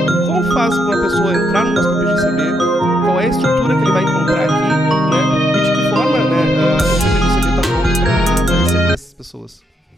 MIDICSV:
0, 0, Header, 1, 6, 480
1, 0, Start_track
1, 0, Tempo, 419580
1, 96, Time_signature, 4, 2, 24, 8
1, 10238, End_track
2, 0, Start_track
2, 0, Title_t, "Synth bell"
2, 0, Program_c, 0, 98
2, 90, Note_on_c, 0, 89, 107
2, 545, Note_off_c, 0, 89, 0
2, 578, Note_on_c, 0, 87, 82
2, 805, Note_off_c, 0, 87, 0
2, 819, Note_on_c, 0, 89, 84
2, 1046, Note_off_c, 0, 89, 0
2, 1055, Note_on_c, 0, 91, 85
2, 1284, Note_off_c, 0, 91, 0
2, 1292, Note_on_c, 0, 89, 75
2, 1522, Note_off_c, 0, 89, 0
2, 1537, Note_on_c, 0, 92, 91
2, 1765, Note_off_c, 0, 92, 0
2, 1778, Note_on_c, 0, 87, 76
2, 2005, Note_off_c, 0, 87, 0
2, 2016, Note_on_c, 0, 89, 106
2, 2467, Note_off_c, 0, 89, 0
2, 2495, Note_on_c, 0, 91, 78
2, 2724, Note_off_c, 0, 91, 0
2, 2734, Note_on_c, 0, 89, 74
2, 2963, Note_off_c, 0, 89, 0
2, 2973, Note_on_c, 0, 87, 83
2, 3889, Note_off_c, 0, 87, 0
2, 3936, Note_on_c, 0, 89, 91
2, 4388, Note_off_c, 0, 89, 0
2, 4411, Note_on_c, 0, 87, 83
2, 4642, Note_off_c, 0, 87, 0
2, 4657, Note_on_c, 0, 89, 81
2, 4885, Note_off_c, 0, 89, 0
2, 4893, Note_on_c, 0, 91, 83
2, 5123, Note_off_c, 0, 91, 0
2, 5134, Note_on_c, 0, 87, 83
2, 5363, Note_off_c, 0, 87, 0
2, 5376, Note_on_c, 0, 91, 77
2, 5604, Note_off_c, 0, 91, 0
2, 5615, Note_on_c, 0, 85, 81
2, 5844, Note_off_c, 0, 85, 0
2, 5857, Note_on_c, 0, 87, 98
2, 6308, Note_off_c, 0, 87, 0
2, 6338, Note_on_c, 0, 89, 83
2, 6566, Note_off_c, 0, 89, 0
2, 6575, Note_on_c, 0, 87, 74
2, 6804, Note_off_c, 0, 87, 0
2, 6816, Note_on_c, 0, 84, 90
2, 7267, Note_off_c, 0, 84, 0
2, 7769, Note_on_c, 0, 89, 118
2, 8223, Note_off_c, 0, 89, 0
2, 8256, Note_on_c, 0, 87, 83
2, 8484, Note_off_c, 0, 87, 0
2, 8498, Note_on_c, 0, 89, 88
2, 8725, Note_off_c, 0, 89, 0
2, 8734, Note_on_c, 0, 91, 94
2, 8963, Note_off_c, 0, 91, 0
2, 8974, Note_on_c, 0, 89, 81
2, 9203, Note_off_c, 0, 89, 0
2, 9217, Note_on_c, 0, 92, 99
2, 9445, Note_off_c, 0, 92, 0
2, 9459, Note_on_c, 0, 87, 80
2, 9686, Note_off_c, 0, 87, 0
2, 9696, Note_on_c, 0, 89, 113
2, 10148, Note_off_c, 0, 89, 0
2, 10175, Note_on_c, 0, 91, 86
2, 10238, Note_off_c, 0, 91, 0
2, 10238, End_track
3, 0, Start_track
3, 0, Title_t, "Violin section"
3, 0, Program_c, 1, 48
3, 97, Note_on_c, 1, 72, 110
3, 322, Note_off_c, 1, 72, 0
3, 338, Note_on_c, 1, 68, 79
3, 1014, Note_off_c, 1, 68, 0
3, 1059, Note_on_c, 1, 70, 78
3, 1283, Note_off_c, 1, 70, 0
3, 1297, Note_on_c, 1, 68, 81
3, 1522, Note_off_c, 1, 68, 0
3, 1537, Note_on_c, 1, 70, 81
3, 1762, Note_off_c, 1, 70, 0
3, 2019, Note_on_c, 1, 72, 84
3, 2243, Note_off_c, 1, 72, 0
3, 2255, Note_on_c, 1, 75, 83
3, 2933, Note_off_c, 1, 75, 0
3, 2976, Note_on_c, 1, 72, 86
3, 3202, Note_off_c, 1, 72, 0
3, 3215, Note_on_c, 1, 70, 84
3, 3441, Note_off_c, 1, 70, 0
3, 3453, Note_on_c, 1, 68, 87
3, 3680, Note_off_c, 1, 68, 0
3, 3937, Note_on_c, 1, 72, 103
3, 4162, Note_off_c, 1, 72, 0
3, 4176, Note_on_c, 1, 70, 83
3, 4853, Note_off_c, 1, 70, 0
3, 4895, Note_on_c, 1, 72, 73
3, 5121, Note_off_c, 1, 72, 0
3, 5140, Note_on_c, 1, 68, 83
3, 5364, Note_off_c, 1, 68, 0
3, 5378, Note_on_c, 1, 70, 82
3, 5603, Note_off_c, 1, 70, 0
3, 5856, Note_on_c, 1, 72, 91
3, 6082, Note_off_c, 1, 72, 0
3, 6100, Note_on_c, 1, 75, 87
3, 6775, Note_off_c, 1, 75, 0
3, 6818, Note_on_c, 1, 72, 78
3, 7268, Note_off_c, 1, 72, 0
3, 7294, Note_on_c, 1, 72, 80
3, 7747, Note_off_c, 1, 72, 0
3, 7777, Note_on_c, 1, 72, 121
3, 8002, Note_off_c, 1, 72, 0
3, 8019, Note_on_c, 1, 68, 86
3, 8694, Note_off_c, 1, 68, 0
3, 8738, Note_on_c, 1, 70, 87
3, 8963, Note_off_c, 1, 70, 0
3, 8977, Note_on_c, 1, 68, 88
3, 9202, Note_off_c, 1, 68, 0
3, 9218, Note_on_c, 1, 70, 89
3, 9443, Note_off_c, 1, 70, 0
3, 9700, Note_on_c, 1, 72, 89
3, 9924, Note_off_c, 1, 72, 0
3, 9936, Note_on_c, 1, 75, 90
3, 10238, Note_off_c, 1, 75, 0
3, 10238, End_track
4, 0, Start_track
4, 0, Title_t, "Felt piano"
4, 0, Program_c, 2, 0
4, 0, Control_c, 2, 64, 127
4, 0, Note_on_c, 2, 48, 81
4, 0, Note_on_c, 2, 51, 91
4, 0, Note_on_c, 2, 55, 79
4, 0, Note_on_c, 2, 63, 104
4, 98, Note_on_c, 2, 53, 90
4, 111, Control_c, 2, 64, 0
4, 119, Note_off_c, 2, 48, 0
4, 119, Note_off_c, 2, 55, 0
4, 119, Note_off_c, 2, 63, 0
4, 120, Note_off_c, 2, 51, 0
4, 330, Control_c, 2, 64, 127
4, 337, Note_on_c, 2, 56, 77
4, 574, Note_on_c, 2, 60, 86
4, 1057, Note_on_c, 2, 65, 92
4, 1279, Note_off_c, 2, 53, 0
4, 1297, Note_on_c, 2, 53, 76
4, 1520, Note_off_c, 2, 56, 0
4, 1538, Note_on_c, 2, 56, 84
4, 1760, Note_off_c, 2, 60, 0
4, 1777, Note_on_c, 2, 60, 77
4, 2000, Note_off_c, 2, 53, 0
4, 2018, Note_on_c, 2, 53, 94
4, 2240, Note_off_c, 2, 56, 0
4, 2257, Note_off_c, 2, 65, 0
4, 2257, Note_on_c, 2, 56, 79
4, 2480, Note_off_c, 2, 60, 0
4, 2497, Note_on_c, 2, 60, 86
4, 2976, Note_on_c, 2, 65, 99
4, 3199, Note_off_c, 2, 53, 0
4, 3216, Note_on_c, 2, 53, 80
4, 3441, Note_off_c, 2, 56, 0
4, 3458, Note_on_c, 2, 56, 80
4, 3680, Note_off_c, 2, 60, 0
4, 3698, Note_on_c, 2, 60, 79
4, 3934, Note_on_c, 2, 48, 90
4, 3936, Note_off_c, 2, 53, 0
4, 3936, Note_off_c, 2, 65, 0
4, 3937, Note_off_c, 2, 56, 0
4, 3937, Note_off_c, 2, 60, 0
4, 3950, Control_c, 2, 64, 0
4, 4175, Note_on_c, 2, 51, 82
4, 4177, Control_c, 2, 64, 127
4, 4417, Note_on_c, 2, 55, 86
4, 4894, Note_on_c, 2, 63, 99
4, 5120, Note_off_c, 2, 48, 0
4, 5137, Note_on_c, 2, 48, 78
4, 5359, Note_off_c, 2, 51, 0
4, 5377, Note_on_c, 2, 51, 90
4, 5600, Note_off_c, 2, 55, 0
4, 5617, Note_on_c, 2, 55, 75
4, 5839, Note_off_c, 2, 48, 0
4, 5856, Note_on_c, 2, 48, 88
4, 6078, Note_off_c, 2, 51, 0
4, 6095, Note_off_c, 2, 63, 0
4, 6095, Note_on_c, 2, 51, 76
4, 6318, Note_off_c, 2, 55, 0
4, 6335, Note_on_c, 2, 55, 86
4, 6815, Note_on_c, 2, 63, 97
4, 7039, Note_off_c, 2, 48, 0
4, 7056, Note_on_c, 2, 48, 78
4, 7278, Note_off_c, 2, 51, 0
4, 7295, Note_on_c, 2, 51, 85
4, 7517, Note_off_c, 2, 55, 0
4, 7534, Note_on_c, 2, 55, 73
4, 7775, Note_off_c, 2, 55, 0
4, 7776, Note_off_c, 2, 48, 0
4, 7776, Note_off_c, 2, 51, 0
4, 7776, Note_off_c, 2, 63, 0
4, 7778, Note_on_c, 2, 53, 99
4, 7793, Control_c, 2, 64, 0
4, 7971, Control_c, 2, 64, 127
4, 8018, Note_on_c, 2, 56, 83
4, 8254, Note_on_c, 2, 60, 92
4, 8736, Note_on_c, 2, 65, 95
4, 8959, Note_off_c, 2, 53, 0
4, 8976, Note_on_c, 2, 53, 81
4, 9201, Note_off_c, 2, 56, 0
4, 9218, Note_on_c, 2, 56, 88
4, 9439, Note_off_c, 2, 60, 0
4, 9456, Note_on_c, 2, 60, 85
4, 9680, Note_off_c, 2, 53, 0
4, 9698, Note_on_c, 2, 53, 100
4, 9921, Note_off_c, 2, 56, 0
4, 9936, Note_off_c, 2, 65, 0
4, 9938, Note_on_c, 2, 56, 85
4, 10160, Note_off_c, 2, 60, 0
4, 10177, Note_on_c, 2, 60, 93
4, 10238, Note_off_c, 2, 53, 0
4, 10238, Note_off_c, 2, 56, 0
4, 10238, Note_off_c, 2, 60, 0
4, 10238, End_track
5, 0, Start_track
5, 0, Title_t, "808-style bass"
5, 0, Program_c, 3, 38
5, 7776, Note_on_c, 3, 29, 112
5, 8016, Note_on_c, 3, 44, 99
5, 8033, Note_off_c, 3, 29, 0
5, 8130, Note_off_c, 3, 44, 0
5, 8136, Note_on_c, 3, 29, 106
5, 8737, Note_on_c, 3, 48, 100
5, 8754, Note_off_c, 3, 29, 0
5, 8857, Note_on_c, 3, 29, 102
5, 8874, Note_off_c, 3, 48, 0
5, 8970, Note_off_c, 3, 29, 0
5, 8976, Note_on_c, 3, 29, 104
5, 9216, Note_on_c, 3, 48, 102
5, 9233, Note_off_c, 3, 29, 0
5, 9330, Note_off_c, 3, 48, 0
5, 9336, Note_on_c, 3, 29, 108
5, 9816, Note_on_c, 3, 41, 101
5, 9833, Note_off_c, 3, 29, 0
5, 10238, Note_off_c, 3, 41, 0
5, 10238, End_track
6, 0, Start_track
6, 0, Title_t, "Drums"
6, 7776, Note_on_c, 9, 42, 92
6, 7776, Note_on_c, 9, 49, 103
6, 7890, Note_off_c, 9, 42, 0
6, 7890, Note_off_c, 9, 49, 0
6, 8016, Note_on_c, 9, 42, 72
6, 8130, Note_off_c, 9, 42, 0
6, 8495, Note_on_c, 9, 42, 70
6, 8609, Note_off_c, 9, 42, 0
6, 8734, Note_on_c, 9, 42, 86
6, 8735, Note_on_c, 9, 38, 112
6, 8742, Note_on_c, 9, 39, 92
6, 8849, Note_off_c, 9, 38, 0
6, 8849, Note_off_c, 9, 42, 0
6, 8857, Note_off_c, 9, 39, 0
6, 9095, Note_on_c, 9, 42, 91
6, 9210, Note_off_c, 9, 42, 0
6, 9455, Note_on_c, 9, 42, 71
6, 9569, Note_off_c, 9, 42, 0
6, 9576, Note_on_c, 9, 42, 84
6, 9691, Note_off_c, 9, 42, 0
6, 9696, Note_on_c, 9, 42, 95
6, 9811, Note_off_c, 9, 42, 0
6, 9936, Note_on_c, 9, 42, 76
6, 10050, Note_off_c, 9, 42, 0
6, 10238, End_track
0, 0, End_of_file